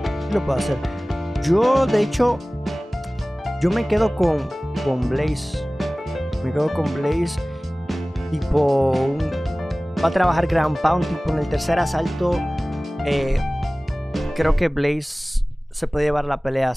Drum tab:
RD |x-x-xxx-x-x-----|----------------|----------------|----------------|
HH |----------------|x-x-x-x-x-x-x-x-|x-x-x-x-x-x-x-x-|x-x-x-x-x-x-x-o-|
SD |-o--o--o----oooo|-o--o--o----o---|-o--o--o----o---|----o--o----o---|
BD |o-----o-o-o-----|o-----o-o-----o-|o-----o-o-o-----|o-----o-o-----o-|

RD |----------------|----------------|----------------|
HH |x-x-x-x-x-x-x-o-|x-x-x-x-x-x-x-x-|x-x-x-x-x-x-x-o-|
SD |-o--o--o----o---|-o--o--o----o---|-o--o-------o---|
BD |o-----o-o-o---o-|o-----o-o-----o-|o-----o-o-o-----|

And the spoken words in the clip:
lo puedo hacer. Yo, de hecho, yo me quedo con, con Blaze. Me quedo con Blaze. Tipo, va a trabajar Grand Pound. Tipo, en el tercer asalto, eh, creo que Blaze se puede llevar la pelea.